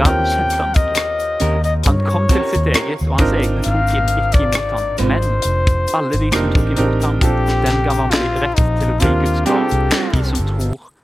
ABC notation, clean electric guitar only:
X:1
M:4/4
L:1/8
Q:"Swing 16ths" 1/4=67
K:Eblyd
V:1 name="Clean electric guitar"
z3 [_DGB] z [DGB] [DGB] z | z3 [_A,CF] z2 [B,EF] z | z4 z [G,CF] [G,CF] z |]